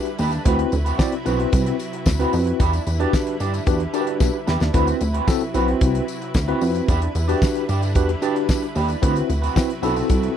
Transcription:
Already playing: D3 G3 E4 B4
0.05 muted clean electric guitar stroke, closed hi-hat
0.19 D#2 D4 G4 B4, open hi-hat, tambourine
0.32 muted clean electric guitar stroke, closed hi-hat, tambourine
0.45 D2 C3 F#3 C4 E4 F#4 B4, kick, closed hi-hat, tambourine
0.58 muted clean electric guitar stroke, closed hi-hat
0.71 D2, muted clean electric guitar stroke, closed hi-hat, tambourine
0.85 C4 F#4 B4, closed hi-hat, tambourine
0.98 C4 E4 F#4 D5, muted clean electric guitar stroke, kick, snare, tambourine
1.12 muted clean electric guitar stroke, closed hi-hat
1.25 B1 C4 E4 F#4 B4, closed hi-hat, tambourine
1.39 muted clean electric guitar stroke, closed hi-hat
1.52 C2, muted clean electric guitar stroke, kick, closed hi-hat, tambourine
1.66 muted clean electric guitar stroke, closed hi-hat
1.79 closed hi-hat, tambourine
1.93 muted clean electric guitar stroke, closed hi-hat
2.06 D2, muted clean electric guitar stroke, kick, snare, tambourine
2.19 C4 E4 F#4 B4, closed hi-hat
2.32 F2, muted clean electric guitar stroke, open hi-hat, tambourine
2.46 muted clean electric guitar stroke, closed hi-hat
2.59 E2 D3 G3 D4 G4 B4, kick, closed hi-hat, tambourine
2.73 muted clean electric guitar stroke, closed hi-hat, tambourine
2.86 E2, muted clean electric guitar stroke, closed hi-hat, tambourine
3.00 D4 F#4 G4 B4 D5, closed hi-hat
3.13 muted clean electric guitar stroke, kick, snare, tambourine
3.27 muted clean electric guitar stroke, closed hi-hat
3.40 G2 D4 G4 D5, closed hi-hat, tambourine
3.53 muted clean electric guitar stroke, closed hi-hat, tambourine
3.67 E2 D4 F#4 G4 B4, muted clean electric guitar stroke, kick, closed hi-hat, tambourine
3.80 muted clean electric guitar stroke, closed hi-hat
3.93 D4 F#4 G4 A#4 D5, closed hi-hat, tambourine
4.01 B4
4.07 muted clean electric guitar stroke, closed hi-hat
4.20 B1, kick, snare, tambourine
4.34 muted clean electric guitar stroke
4.47 E2 D4 G4 B4, snare, tambourine
4.60 D#2, muted clean electric guitar stroke, snare, tambourine
4.73 D2 C3 F#3 C4 E4 F#4 B4, kick, closed hi-hat, tambourine
4.87 muted clean electric guitar stroke, closed hi-hat, tambourine
5.00 D2, muted clean electric guitar stroke, closed hi-hat, tambourine
5.14 C4 F#4 B4, closed hi-hat
5.27 C4 E4 F#4 A4, muted clean electric guitar stroke, kick, snare, tambourine
5.41 muted clean electric guitar stroke, closed hi-hat
5.54 B1 C4 E4 F#4 B4, closed hi-hat, tambourine
5.68 muted clean electric guitar stroke, closed hi-hat
5.81 C2, muted clean electric guitar stroke, kick, closed hi-hat, tambourine
5.95 muted clean electric guitar stroke, closed hi-hat
6.08 closed hi-hat, tambourine
6.22 muted clean electric guitar stroke, closed hi-hat
6.34 D2, muted clean electric guitar stroke, kick, snare, tambourine
6.48 C4 E4 F#4 B4, closed hi-hat
6.61 F2, muted clean electric guitar stroke, open hi-hat, tambourine
6.74 muted clean electric guitar stroke, closed hi-hat, tambourine
6.88 E2 D3 G3 D4 G4 B4, kick, closed hi-hat, tambourine
7.02 muted clean electric guitar stroke, closed hi-hat
7.15 E2, muted clean electric guitar stroke, closed hi-hat, tambourine
7.28 D4 F#4 G4 B4 D5, closed hi-hat, tambourine
7.41 muted clean electric guitar stroke, kick, snare, tambourine
7.55 muted clean electric guitar stroke, closed hi-hat
7.68 G2 D4 G4 D5, closed hi-hat, tambourine
7.82 muted clean electric guitar stroke, closed hi-hat, tambourine
7.95 E2 D4 F#4 G4 B4, muted clean electric guitar stroke, kick, closed hi-hat, tambourine
8.08 muted clean electric guitar stroke, closed hi-hat
8.22 D4 F#4 G4 B4 D5, closed hi-hat, tambourine
8.36 muted clean electric guitar stroke, closed hi-hat
8.49 kick, snare, tambourine
8.62 muted clean electric guitar stroke, closed hi-hat
8.75 D#2 D4 G4 B4, open hi-hat, tambourine
8.88 muted clean electric guitar stroke, closed hi-hat, tambourine
9.02 D2 C3 F#3 C4 E4 F#4 B4, kick, closed hi-hat, tambourine
9.15 muted clean electric guitar stroke, closed hi-hat, tambourine
9.29 D2, muted clean electric guitar stroke, closed hi-hat, tambourine
9.42 C4 F#4 B4, closed hi-hat, tambourine
9.55 C4 E4 F#4 B4, muted clean electric guitar stroke, kick, snare, tambourine
9.69 muted clean electric guitar stroke, closed hi-hat
9.82 B1 C4 E4 F#4 A4 B4, closed hi-hat, tambourine
9.96 muted clean electric guitar stroke, closed hi-hat, tambourine
10.09 C2, muted clean electric guitar stroke, kick, closed hi-hat, tambourine
10.23 muted clean electric guitar stroke, closed hi-hat

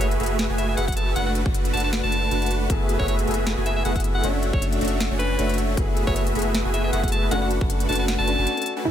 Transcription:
Already playing: F#1 A3 F#4 G#4 B4 E5
0.00 C#5, closed hi-hat
0.11 closed hi-hat
0.20 F#1 A3 F#4 G#4 B4 E5, closed hi-hat
0.23 closed hi-hat
0.26 closed hi-hat
0.39 snare, closed hi-hat
0.50 F#1 A3 F#4 G#4 B4 G#5
0.58 E5, closed hi-hat
0.69 E5
0.77 F#1 A3 F#4 G#4 B4 E5 F#5, closed hi-hat
0.88 F#5, kick, closed hi-hat
0.92 closed hi-hat
0.96 A5, closed hi-hat
1.16 F#1 A3 D4 F#4 B4 F#5, closed hi-hat
1.26 F#5
1.35 closed hi-hat
1.46 F#1 A3 D4 F#4 B4 F#5, kick
1.54 closed hi-hat
1.65 closed hi-hat
1.74 F#1 A3 D4 F#4 B4 F#5 A5, closed hi-hat
1.77 closed hi-hat
1.80 closed hi-hat
1.84 A5
1.93 snare, closed hi-hat
2.03 F#1 A3 D4 F#4 B4 A5
2.12 closed hi-hat
2.31 F#1 A3 D4 F#4 B4 F#5, closed hi-hat
2.42 closed hi-hat
2.46 closed hi-hat
2.51 closed hi-hat
2.68 F#1 A3 B3 E4 F#4 G#4 B4 E5, kick, closed hi-hat
2.89 closed hi-hat
2.99 F#1 A3 F#4 G#4 B4 C#5 E5, kick
3.08 C#5, closed hi-hat
3.19 closed hi-hat
3.25 F#1 A3 B3 E4 F#4 G#4 B4 E5, closed hi-hat
3.31 closed hi-hat
3.34 closed hi-hat
3.47 snare, closed hi-hat
3.57 F#1 A3 F#4 G#4 B4 G#5
3.66 E5, closed hi-hat
3.76 E5
3.84 F#1 A3 B3 E4 F#4 G#4 B4 E5 F#5, closed hi-hat
3.96 F#5, kick, closed hi-hat
4.00 closed hi-hat
4.04 closed hi-hat
4.15 F#5
4.22 F#1 A3 C#4 D4 F#4 C#5 E5, closed hi-hat
4.26 F#4
4.43 closed hi-hat
4.53 F#1 A3 D4 F#4 C#5 E5, kick
4.62 closed hi-hat
4.72 closed hi-hat
4.79 F#1 A3 C#4 D4 F#4 C#5 E5, closed hi-hat
4.85 closed hi-hat
4.88 closed hi-hat
5.00 snare, closed hi-hat
5.11 F#1 A3 D4 F#4 C#5 G#5
5.20 B4, closed hi-hat
5.38 F#1 A3 D4 F#4 C#5 E5, closed hi-hat
5.49 closed hi-hat
5.54 closed hi-hat
5.58 closed hi-hat
5.75 F#1 A3 B3 E4 F#4 G#4 B4 E5, kick, closed hi-hat
5.97 closed hi-hat
6.07 F#1 A3 F#4 G#4 B4 C#5 E5, kick
6.16 C#5, closed hi-hat
6.27 closed hi-hat
6.33 F#1 A3 B3 E4 F#4 G#4 B4 E5, closed hi-hat
6.37 G#4, closed hi-hat
6.42 closed hi-hat
6.55 snare, closed hi-hat
6.65 F#1 A3 F#4 G#4 B4 G#5
6.74 E5, closed hi-hat
6.84 E5
6.92 F#1 A3 B3 E4 F#4 G#4 B4 E5 F#5, closed hi-hat
7.03 F#5, kick, closed hi-hat
7.08 closed hi-hat
7.12 A5, closed hi-hat
7.29 F#1 A3 C#4 D4 F#4 B4 F#5, closed hi-hat
7.42 F#5
7.51 closed hi-hat
7.61 F#1 A3 D4 F#4 B4 F#5, kick
7.70 closed hi-hat
7.80 closed hi-hat
7.88 F#1 A3 C#4 D4 F#4 B4 F#5 A5, closed hi-hat
7.92 closed hi-hat
7.95 closed hi-hat
8.00 A5
8.08 snare, closed hi-hat
8.19 F#1 A3 D4 F#4 B4 A5
8.27 A3 C#4 D4 F#4, closed hi-hat
8.38 F#1 A3 D4 F#4 B4 G#5
8.47 closed hi-hat
8.57 A3 C#4 D4 A4, closed hi-hat
8.62 closed hi-hat
8.66 closed hi-hat
8.76 A3 D4 F#4 B4 G#5
8.83 F#2 A3 B3 C#4 E4 G#4, impact

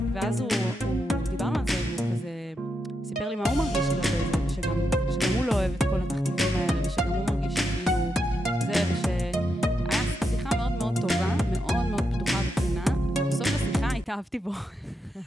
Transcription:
Already playing: A#1 A#3
0.22 A#2 G#3, closed hi-hat
0.37 closed hi-hat
0.51 A#2, snare, clap, closed hi-hat
0.81 A1 C4, closed hi-hat
1.10 A#1 C#3 G#3 A#3 C#4 F4, kick, closed hi-hat
1.26 closed hi-hat
1.39 A#2 C#3 G#3 A#3 F4, closed hi-hat
1.55 C#3 G#3 A#3 F4, kick
1.69 A#1, snare, clap, closed hi-hat
1.98 A#2, closed hi-hat
2.57 C#3 G#3 A#3 F4
3.16 D#5
3.45 C#2 C#3 F3 G#3 C4 F4 F5, kick, closed hi-hat, crash, impact
3.75 C#3 C#5, closed hi-hat
3.90 C#3 F3 G#3 C4 F4, closed hi-hat
4.04 G#1, snare, clap, closed hi-hat
4.20 C#3 F3 G#3 C4 F4
4.33 C#3, kick, closed hi-hat
4.49 closed hi-hat
4.63 G#1 C#3 F3 G#3 C4 F4 C5, closed hi-hat
4.92 C#3 C5, kick, closed hi-hat
5.08 C#3 F3 G#3 C4 F4
5.22 B1, snare, clap, closed hi-hat
5.51 C2 C#3 F3 G#3 C4 F4, kick, open hi-hat
5.80 C#2 C#3 F3 G#3 C4 F4 C#5, kick, closed hi-hat
6.10 C#3, closed hi-hat
6.25 C#3 F3 G#3 C4 F4, closed hi-hat
6.39 G#1 C#5, snare, clap, closed hi-hat
6.55 C#3 F3 G#3 C4 F4
6.69 C#3 D#5, kick, closed hi-hat
6.84 closed hi-hat
6.98 G#1 C#3 F3 G#3 C4 G#4 F5, kick, closed hi-hat
7.28 C#3, kick, closed hi-hat
7.43 C#3 F3 G#3 C4 F4
7.57 G#1, snare, clap, closed hi-hat
7.86 A1 C#3 F3 G#3 C4 D#4 F#5, kick, open hi-hat
8.16 A#1 C#3 F3 G#3 A#3 F4 G#5, kick, closed hi-hat
8.45 A#2 F5, closed hi-hat
8.61 C#3 F3 G#3 A#3 C#4, closed hi-hat
8.75 F2, snare, clap, closed hi-hat
8.90 C#3 F3 G#3 A#3 F4
9.04 A#2, kick, closed hi-hat
9.20 closed hi-hat
9.33 F2 C#3 F3 G#3 A#3 F4 D#5, closed hi-hat
9.63 A#2 D#5, kick, closed hi-hat
9.78 C#3 F3 G#3 A#3 F4
9.92 G#1, snare, clap, closed hi-hat
10.22 A1 C#3 F3 G#3 A#3 F4, kick, open hi-hat
10.51 A#1 C#3 F3 G#3 A#3 F4 F5, kick, closed hi-hat
10.81 A#2, closed hi-hat
10.96 C#3 F3 G#3 A#3 F4, closed hi-hat
11.10 F2 F5, snare, clap, closed hi-hat
11.25 C#3 F3 G#3 A#3 G#4
11.39 A#2, kick, closed hi-hat
11.55 closed hi-hat
11.69 F2 C#3 F3 G#3 A#3 F4 G#5, kick, closed hi-hat
11.98 A#2, kick, closed hi-hat
12.14 C#3 F3 G#3 A#3 F4
12.27 B1, snare, clap, closed hi-hat
12.57 C2 C#3 F3 G#3 A#3 F4, kick, open hi-hat
12.86 C#2 C#3 F3 G#3 C4 F4, kick, closed hi-hat
13.16 C#3 C#5, closed hi-hat
13.31 C#3 F3 G#3 C4 F4, closed hi-hat
13.45 G#1, snare, clap, closed hi-hat
13.61 C#3 F3 G#3 C4 F4
13.75 C#3, kick, closed hi-hat
13.90 closed hi-hat

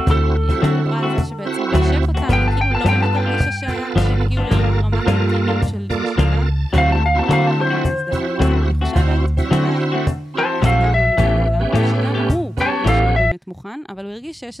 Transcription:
Already playing: A3 C4
0.06 D2 C4 E4 F#4, cajon bass
0.11 A4
0.35 cajon slap
0.48 C4 E4 F#4, cajon bass
0.62 D3 F#3 A3 C4 F#4, cajon slap
0.91 cajon slap
1.03 A3 C4 F#4, cajon slap
1.18 cajon bass
1.45 C4 E4 F#4, cajon slap
1.73 D2 F#3 A3 C4 F#4, cajon bass, cajon slap
2.01 cajon slap
2.03 cajon slap
2.15 A3 C4 F#4, cajon slap
2.28 G1 F3 B3 D4 F4 G4 A4 B4, cajon bass
2.33 G5
2.48 A5
2.56 cajon slap
2.61 G5
2.70 B3 F4 A4
2.75 A5
2.84 G2 F3 B3 D4 F4 G4 B4, cajon slap
2.89 G5
3.03 A5
3.13 G5, cajon slap
3.26 B3 D4 F4
3.40 cajon bass
3.54 cajon slap
3.67 B3 F4 A4, cajon bass
3.95 G1 F3 B3 D4 F4, cajon slap
4.24 cajon slap
4.37 B3 D4 F4
4.50 G1 F3 A#3 D4 F4 G4 A4 A#4, cajon bass
4.79 cajon slap
4.92 A#3 F4 A4, cajon slap
5.06 G2 F3 G3 A#3 D4 F4 G4, cajon slap
5.35 cajon slap
5.48 A#3 D4 F4, cajon slap
5.62 cajon bass
5.90 A#3 F4 A4 D5, cajon bass
6.18 C#2 F3 A#3 D4 F4 F5, cajon slap
6.46 A5, cajon slap
6.73 D2 F#3 A3 C4 D4 E4 F#4 C5, cajon bass
6.78 F5
6.92 A5
7.01 cajon slap
7.06 F5
7.15 C4 E4 F#4
7.19 A5
7.29 D3 F#3 A3 C4 D4 F#4 C5, cajon slap
7.33 F5
7.43 cajon slap
7.47 A5
7.57 cajon slap
7.61 C5
7.70 A3 C4 F#4
7.85 cajon bass
8.11 C4 E4 F#4, cajon bass
8.28 cajon slap
8.39 D2 F#3 A3 C4 F#4, cajon slap
8.68 cajon slap
8.70 cajon slap
8.81 A3 C4 F#4
8.95 D2 C4 D4 E4 F#4 C5, cajon bass
9.24 cajon slap
9.37 C4 E4 F#4, cajon bass
9.50 D3 F#3 A3 C4 D4 F#4 C5, cajon slap
9.79 cajon slap
9.92 A3 C4 F#4, cajon slap
10.07 cajon bass
10.34 C4 E4 F#4, cajon slap
10.38 C5 A5
10.62 A#1 F#3 A3 C4 F#4 A4, cajon bass, cajon slap
10.67 F5
10.90 cajon slap
10.92 E5, cajon slap
11.18 A1 E3 A3 B3 C#4 G4 A4, cajon bass
11.46 cajon slap
11.60 B3 C#4 G4
11.73 A2 E3 A3 C#4 G4 A4, cajon slap
12.02 cajon slap
12.15 A3 C#4 G4
12.30 cajon bass
12.57 B3 C#4 G4, cajon bass
12.61 C#5 A5
12.85 A1 E3 A3 C#4 G4 A4, cajon slap
12.89 F5
13.13 E5, cajon slap

